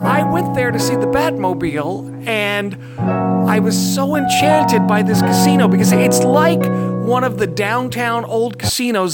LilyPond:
\new Staff \with { instrumentName = "Harp" } { \time 4/4 \key b \major \tempo 4 = 83 << { cis''4 b'2. | e''4. fis''8 ais''4 fis''4 | dis''4 cis''2. | } \\ { <b, gis b cis' e' gis' b'>4 <b, gis cis' e' gis'>2. | <ais, fis cis' fis' ais' cis''>2 <ais, fis cis' fis' e'' fis''>4 <ais, fis cis' fis' ais' cis''>4 | <b, fis b dis' fis' b'>1 | } >> }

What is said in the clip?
I went there to see the Batmobile, and I was so enchanted by this casino because it's like one of the downtown old casinos